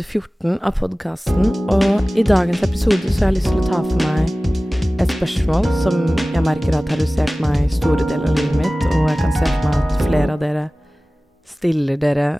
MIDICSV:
0, 0, Header, 1, 4, 480
1, 0, Start_track
1, 0, Key_signature, 5, "minor"
1, 0, Tempo, 545455
1, 1118, Time_signature, 4, 2, 24, 8
1, 10802, End_track
2, 0, Start_track
2, 0, Title_t, "Tine electric piano"
2, 0, Program_c, 0, 4
2, 1113, Note_on_c, 0, 54, 73
2, 1119, Note_on_c, 0, 59, 66
2, 1126, Note_on_c, 0, 63, 61
2, 1133, Note_on_c, 0, 68, 80
2, 1303, Control_c, 0, 64, 127
2, 3001, Note_off_c, 0, 54, 0
2, 3004, Note_off_c, 0, 59, 0
2, 3007, Note_off_c, 0, 63, 0
2, 3011, Note_off_c, 0, 68, 0
2, 3031, Note_on_c, 0, 54, 72
2, 3038, Note_on_c, 0, 59, 68
2, 3045, Note_on_c, 0, 63, 69
2, 3052, Note_on_c, 0, 66, 81
2, 4919, Note_off_c, 0, 54, 0
2, 4923, Note_off_c, 0, 59, 0
2, 4927, Note_off_c, 0, 63, 0
2, 4930, Note_off_c, 0, 66, 0
2, 4954, Note_on_c, 0, 51, 70
2, 4961, Note_on_c, 0, 59, 73
2, 4968, Note_on_c, 0, 61, 68
2, 4970, Control_c, 0, 64, 0
2, 4974, Note_on_c, 0, 70, 85
2, 5146, Control_c, 0, 64, 127
2, 6841, Note_off_c, 0, 51, 0
2, 6844, Note_off_c, 0, 59, 0
2, 6848, Note_off_c, 0, 61, 0
2, 6851, Note_off_c, 0, 70, 0
2, 6876, Note_on_c, 0, 51, 70
2, 6882, Note_on_c, 0, 59, 73
2, 6890, Note_on_c, 0, 61, 71
2, 6896, Note_on_c, 0, 70, 84
2, 7606, Note_on_c, 0, 83, 70
2, 7741, Note_off_c, 0, 83, 0
2, 7755, Note_on_c, 0, 82, 69
2, 7834, Note_off_c, 0, 82, 0
2, 7844, Note_on_c, 0, 82, 73
2, 8065, Note_off_c, 0, 82, 0
2, 8085, Note_on_c, 0, 80, 68
2, 8220, Note_off_c, 0, 80, 0
2, 8234, Note_on_c, 0, 78, 67
2, 8316, Note_off_c, 0, 78, 0
2, 8323, Note_on_c, 0, 75, 71
2, 8544, Note_off_c, 0, 75, 0
2, 8564, Note_on_c, 0, 75, 68
2, 8762, Note_off_c, 0, 51, 0
2, 8765, Note_off_c, 0, 59, 0
2, 8769, Note_off_c, 0, 61, 0
2, 8772, Note_off_c, 0, 70, 0
2, 8785, Note_off_c, 0, 75, 0
2, 8804, Note_on_c, 0, 59, 74
2, 8805, Note_on_c, 0, 54, 86
2, 8805, Note_on_c, 0, 63, 74
2, 8805, Note_on_c, 0, 68, 82
2, 8808, Control_c, 0, 64, 0
2, 9025, Note_off_c, 0, 54, 0
2, 9025, Note_off_c, 0, 59, 0
2, 9025, Note_off_c, 0, 63, 0
2, 9025, Note_off_c, 0, 68, 0
2, 10802, End_track
3, 0, Start_track
3, 0, Title_t, "Analog synth bass"
3, 0, Program_c, 1, 38
3, 1118, Note_on_c, 1, 32, 110
3, 1307, Note_off_c, 1, 32, 0
3, 1511, Note_on_c, 1, 37, 85
3, 1581, Note_off_c, 1, 37, 0
3, 1602, Note_on_c, 1, 35, 50
3, 1661, Note_off_c, 1, 35, 0
3, 1751, Note_on_c, 1, 35, 98
3, 1821, Note_off_c, 1, 35, 0
3, 1989, Note_on_c, 1, 32, 99
3, 2060, Note_off_c, 1, 32, 0
3, 2323, Note_on_c, 1, 35, 49
3, 2381, Note_off_c, 1, 35, 0
3, 2472, Note_on_c, 1, 35, 99
3, 2542, Note_off_c, 1, 35, 0
3, 2708, Note_on_c, 1, 32, 89
3, 2780, Note_off_c, 1, 32, 0
3, 2799, Note_on_c, 1, 30, 104
3, 2916, Note_off_c, 1, 30, 0
3, 2951, Note_on_c, 1, 31, 83
3, 3021, Note_off_c, 1, 31, 0
3, 3040, Note_on_c, 1, 32, 112
3, 3228, Note_off_c, 1, 32, 0
3, 3435, Note_on_c, 1, 35, 89
3, 3504, Note_off_c, 1, 35, 0
3, 3527, Note_on_c, 1, 35, 45
3, 3584, Note_off_c, 1, 35, 0
3, 3672, Note_on_c, 1, 35, 103
3, 3742, Note_off_c, 1, 35, 0
3, 3911, Note_on_c, 1, 32, 92
3, 3981, Note_off_c, 1, 32, 0
3, 4004, Note_on_c, 1, 35, 48
3, 4062, Note_off_c, 1, 35, 0
3, 4154, Note_on_c, 1, 35, 86
3, 4223, Note_off_c, 1, 35, 0
3, 4391, Note_on_c, 1, 35, 92
3, 4461, Note_off_c, 1, 35, 0
3, 4721, Note_on_c, 1, 32, 84
3, 4837, Note_off_c, 1, 32, 0
3, 4871, Note_on_c, 1, 34, 88
3, 4941, Note_off_c, 1, 34, 0
3, 4961, Note_on_c, 1, 35, 116
3, 5148, Note_off_c, 1, 35, 0
3, 5354, Note_on_c, 1, 39, 88
3, 5423, Note_off_c, 1, 39, 0
3, 5443, Note_on_c, 1, 37, 49
3, 5501, Note_off_c, 1, 37, 0
3, 5592, Note_on_c, 1, 37, 92
3, 5662, Note_off_c, 1, 37, 0
3, 5830, Note_on_c, 1, 35, 94
3, 5901, Note_off_c, 1, 35, 0
3, 6163, Note_on_c, 1, 37, 52
3, 6222, Note_off_c, 1, 37, 0
3, 6311, Note_on_c, 1, 37, 91
3, 6381, Note_off_c, 1, 37, 0
3, 6551, Note_on_c, 1, 35, 86
3, 6621, Note_off_c, 1, 35, 0
3, 6642, Note_on_c, 1, 33, 87
3, 6757, Note_off_c, 1, 33, 0
3, 6791, Note_on_c, 1, 34, 81
3, 6861, Note_off_c, 1, 34, 0
3, 6882, Note_on_c, 1, 35, 104
3, 7069, Note_off_c, 1, 35, 0
3, 7273, Note_on_c, 1, 37, 92
3, 7342, Note_off_c, 1, 37, 0
3, 7362, Note_on_c, 1, 37, 48
3, 7421, Note_off_c, 1, 37, 0
3, 7511, Note_on_c, 1, 37, 87
3, 7581, Note_off_c, 1, 37, 0
3, 7753, Note_on_c, 1, 34, 84
3, 7822, Note_off_c, 1, 34, 0
3, 7844, Note_on_c, 1, 35, 96
3, 7959, Note_off_c, 1, 35, 0
3, 8084, Note_on_c, 1, 35, 96
3, 8199, Note_off_c, 1, 35, 0
3, 8231, Note_on_c, 1, 34, 84
3, 8301, Note_off_c, 1, 34, 0
3, 8324, Note_on_c, 1, 30, 97
3, 8439, Note_off_c, 1, 30, 0
3, 8561, Note_on_c, 1, 30, 84
3, 8677, Note_off_c, 1, 30, 0
3, 8713, Note_on_c, 1, 31, 88
3, 8782, Note_off_c, 1, 31, 0
3, 8800, Note_on_c, 1, 32, 105
3, 9023, Note_off_c, 1, 32, 0
3, 10802, End_track
4, 0, Start_track
4, 0, Title_t, "Drums"
4, 1116, Note_on_c, 9, 36, 99
4, 1117, Note_on_c, 9, 42, 69
4, 1204, Note_off_c, 9, 36, 0
4, 1205, Note_off_c, 9, 42, 0
4, 1265, Note_on_c, 9, 42, 50
4, 1353, Note_off_c, 9, 42, 0
4, 1357, Note_on_c, 9, 42, 58
4, 1445, Note_off_c, 9, 42, 0
4, 1505, Note_on_c, 9, 42, 47
4, 1593, Note_off_c, 9, 42, 0
4, 1595, Note_on_c, 9, 38, 104
4, 1595, Note_on_c, 9, 42, 73
4, 1601, Note_on_c, 9, 39, 85
4, 1683, Note_off_c, 9, 38, 0
4, 1683, Note_off_c, 9, 42, 0
4, 1689, Note_off_c, 9, 39, 0
4, 1743, Note_on_c, 9, 42, 44
4, 1831, Note_off_c, 9, 42, 0
4, 1835, Note_on_c, 9, 42, 78
4, 1923, Note_off_c, 9, 42, 0
4, 1987, Note_on_c, 9, 36, 94
4, 1987, Note_on_c, 9, 42, 52
4, 2075, Note_off_c, 9, 36, 0
4, 2075, Note_off_c, 9, 42, 0
4, 2076, Note_on_c, 9, 42, 83
4, 2164, Note_off_c, 9, 42, 0
4, 2226, Note_on_c, 9, 42, 49
4, 2227, Note_on_c, 9, 38, 60
4, 2314, Note_off_c, 9, 42, 0
4, 2315, Note_off_c, 9, 38, 0
4, 2319, Note_on_c, 9, 42, 81
4, 2321, Note_on_c, 9, 36, 100
4, 2407, Note_off_c, 9, 42, 0
4, 2409, Note_off_c, 9, 36, 0
4, 2470, Note_on_c, 9, 42, 53
4, 2558, Note_off_c, 9, 42, 0
4, 2558, Note_on_c, 9, 38, 103
4, 2558, Note_on_c, 9, 42, 62
4, 2564, Note_on_c, 9, 39, 88
4, 2646, Note_off_c, 9, 38, 0
4, 2646, Note_off_c, 9, 42, 0
4, 2652, Note_off_c, 9, 39, 0
4, 2706, Note_on_c, 9, 42, 52
4, 2707, Note_on_c, 9, 36, 82
4, 2794, Note_off_c, 9, 42, 0
4, 2795, Note_off_c, 9, 36, 0
4, 2797, Note_on_c, 9, 36, 98
4, 2799, Note_on_c, 9, 42, 76
4, 2885, Note_off_c, 9, 36, 0
4, 2887, Note_off_c, 9, 42, 0
4, 2949, Note_on_c, 9, 42, 55
4, 3037, Note_off_c, 9, 42, 0
4, 3038, Note_on_c, 9, 36, 109
4, 3038, Note_on_c, 9, 42, 72
4, 3126, Note_off_c, 9, 36, 0
4, 3126, Note_off_c, 9, 42, 0
4, 3189, Note_on_c, 9, 42, 49
4, 3277, Note_off_c, 9, 42, 0
4, 3279, Note_on_c, 9, 42, 60
4, 3367, Note_off_c, 9, 42, 0
4, 3429, Note_on_c, 9, 42, 48
4, 3517, Note_off_c, 9, 42, 0
4, 3518, Note_on_c, 9, 38, 111
4, 3519, Note_on_c, 9, 42, 72
4, 3525, Note_on_c, 9, 39, 85
4, 3606, Note_off_c, 9, 38, 0
4, 3607, Note_off_c, 9, 42, 0
4, 3613, Note_off_c, 9, 39, 0
4, 3668, Note_on_c, 9, 42, 41
4, 3756, Note_off_c, 9, 42, 0
4, 3761, Note_on_c, 9, 42, 81
4, 3849, Note_off_c, 9, 42, 0
4, 3909, Note_on_c, 9, 36, 100
4, 3909, Note_on_c, 9, 42, 48
4, 3997, Note_off_c, 9, 36, 0
4, 3997, Note_off_c, 9, 42, 0
4, 4002, Note_on_c, 9, 42, 76
4, 4090, Note_off_c, 9, 42, 0
4, 4150, Note_on_c, 9, 42, 45
4, 4151, Note_on_c, 9, 38, 57
4, 4238, Note_off_c, 9, 42, 0
4, 4239, Note_off_c, 9, 38, 0
4, 4243, Note_on_c, 9, 36, 104
4, 4243, Note_on_c, 9, 42, 78
4, 4331, Note_off_c, 9, 36, 0
4, 4331, Note_off_c, 9, 42, 0
4, 4388, Note_on_c, 9, 36, 96
4, 4393, Note_on_c, 9, 42, 57
4, 4476, Note_off_c, 9, 36, 0
4, 4481, Note_off_c, 9, 42, 0
4, 4481, Note_on_c, 9, 38, 107
4, 4481, Note_on_c, 9, 42, 65
4, 4487, Note_on_c, 9, 39, 88
4, 4569, Note_off_c, 9, 38, 0
4, 4569, Note_off_c, 9, 42, 0
4, 4575, Note_off_c, 9, 39, 0
4, 4630, Note_on_c, 9, 42, 56
4, 4718, Note_off_c, 9, 42, 0
4, 4719, Note_on_c, 9, 36, 93
4, 4721, Note_on_c, 9, 42, 71
4, 4807, Note_off_c, 9, 36, 0
4, 4809, Note_off_c, 9, 42, 0
4, 4869, Note_on_c, 9, 42, 59
4, 4957, Note_off_c, 9, 42, 0
4, 4958, Note_on_c, 9, 36, 106
4, 4959, Note_on_c, 9, 42, 74
4, 5046, Note_off_c, 9, 36, 0
4, 5047, Note_off_c, 9, 42, 0
4, 5108, Note_on_c, 9, 42, 48
4, 5196, Note_off_c, 9, 42, 0
4, 5197, Note_on_c, 9, 42, 62
4, 5285, Note_off_c, 9, 42, 0
4, 5345, Note_on_c, 9, 42, 45
4, 5433, Note_off_c, 9, 42, 0
4, 5436, Note_on_c, 9, 38, 111
4, 5436, Note_on_c, 9, 42, 69
4, 5442, Note_on_c, 9, 39, 91
4, 5524, Note_off_c, 9, 38, 0
4, 5524, Note_off_c, 9, 42, 0
4, 5530, Note_off_c, 9, 39, 0
4, 5584, Note_on_c, 9, 42, 42
4, 5672, Note_off_c, 9, 42, 0
4, 5676, Note_on_c, 9, 42, 79
4, 5764, Note_off_c, 9, 42, 0
4, 5827, Note_on_c, 9, 42, 50
4, 5828, Note_on_c, 9, 36, 97
4, 5915, Note_off_c, 9, 42, 0
4, 5916, Note_off_c, 9, 36, 0
4, 5917, Note_on_c, 9, 42, 81
4, 6005, Note_off_c, 9, 42, 0
4, 6065, Note_on_c, 9, 42, 48
4, 6066, Note_on_c, 9, 38, 59
4, 6153, Note_off_c, 9, 42, 0
4, 6154, Note_off_c, 9, 38, 0
4, 6158, Note_on_c, 9, 42, 80
4, 6161, Note_on_c, 9, 36, 106
4, 6246, Note_off_c, 9, 42, 0
4, 6249, Note_off_c, 9, 36, 0
4, 6311, Note_on_c, 9, 42, 55
4, 6399, Note_off_c, 9, 42, 0
4, 6401, Note_on_c, 9, 38, 107
4, 6401, Note_on_c, 9, 42, 64
4, 6407, Note_on_c, 9, 39, 92
4, 6489, Note_off_c, 9, 38, 0
4, 6489, Note_off_c, 9, 42, 0
4, 6495, Note_off_c, 9, 39, 0
4, 6548, Note_on_c, 9, 36, 79
4, 6549, Note_on_c, 9, 42, 55
4, 6636, Note_off_c, 9, 36, 0
4, 6637, Note_off_c, 9, 42, 0
4, 6639, Note_on_c, 9, 36, 97
4, 6643, Note_on_c, 9, 42, 71
4, 6727, Note_off_c, 9, 36, 0
4, 6731, Note_off_c, 9, 42, 0
4, 6792, Note_on_c, 9, 42, 52
4, 6880, Note_off_c, 9, 42, 0
4, 6880, Note_on_c, 9, 36, 106
4, 6882, Note_on_c, 9, 42, 76
4, 6968, Note_off_c, 9, 36, 0
4, 6970, Note_off_c, 9, 42, 0
4, 7031, Note_on_c, 9, 42, 50
4, 7119, Note_off_c, 9, 42, 0
4, 7121, Note_on_c, 9, 42, 59
4, 7209, Note_off_c, 9, 42, 0
4, 7273, Note_on_c, 9, 42, 50
4, 7361, Note_off_c, 9, 42, 0
4, 7363, Note_on_c, 9, 38, 107
4, 7363, Note_on_c, 9, 42, 67
4, 7369, Note_on_c, 9, 39, 91
4, 7451, Note_off_c, 9, 38, 0
4, 7451, Note_off_c, 9, 42, 0
4, 7457, Note_off_c, 9, 39, 0
4, 7509, Note_on_c, 9, 42, 39
4, 7597, Note_off_c, 9, 42, 0
4, 7599, Note_on_c, 9, 42, 80
4, 7687, Note_off_c, 9, 42, 0
4, 7750, Note_on_c, 9, 36, 101
4, 7751, Note_on_c, 9, 42, 49
4, 7838, Note_off_c, 9, 36, 0
4, 7839, Note_off_c, 9, 42, 0
4, 7843, Note_on_c, 9, 42, 85
4, 7931, Note_off_c, 9, 42, 0
4, 7991, Note_on_c, 9, 42, 44
4, 7992, Note_on_c, 9, 38, 53
4, 8079, Note_off_c, 9, 42, 0
4, 8080, Note_off_c, 9, 38, 0
4, 8081, Note_on_c, 9, 42, 75
4, 8082, Note_on_c, 9, 36, 104
4, 8169, Note_off_c, 9, 42, 0
4, 8170, Note_off_c, 9, 36, 0
4, 8229, Note_on_c, 9, 36, 87
4, 8232, Note_on_c, 9, 42, 55
4, 8317, Note_off_c, 9, 36, 0
4, 8320, Note_off_c, 9, 42, 0
4, 8321, Note_on_c, 9, 38, 108
4, 8321, Note_on_c, 9, 42, 71
4, 8327, Note_on_c, 9, 39, 86
4, 8409, Note_off_c, 9, 38, 0
4, 8409, Note_off_c, 9, 42, 0
4, 8415, Note_off_c, 9, 39, 0
4, 8468, Note_on_c, 9, 36, 76
4, 8469, Note_on_c, 9, 42, 55
4, 8556, Note_off_c, 9, 36, 0
4, 8557, Note_off_c, 9, 42, 0
4, 8558, Note_on_c, 9, 36, 95
4, 8561, Note_on_c, 9, 42, 74
4, 8646, Note_off_c, 9, 36, 0
4, 8649, Note_off_c, 9, 42, 0
4, 8707, Note_on_c, 9, 42, 52
4, 8795, Note_off_c, 9, 42, 0
4, 8798, Note_on_c, 9, 36, 90
4, 8798, Note_on_c, 9, 43, 99
4, 8886, Note_off_c, 9, 36, 0
4, 8886, Note_off_c, 9, 43, 0
4, 10802, End_track
0, 0, End_of_file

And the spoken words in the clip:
14 av podkasten, og i dagens episode så har jeg lyst til å ta for meg et spørsmål som jeg merker har terrorisert meg store deler av livet mitt, og jeg kan se for meg at flere av dere stiller dere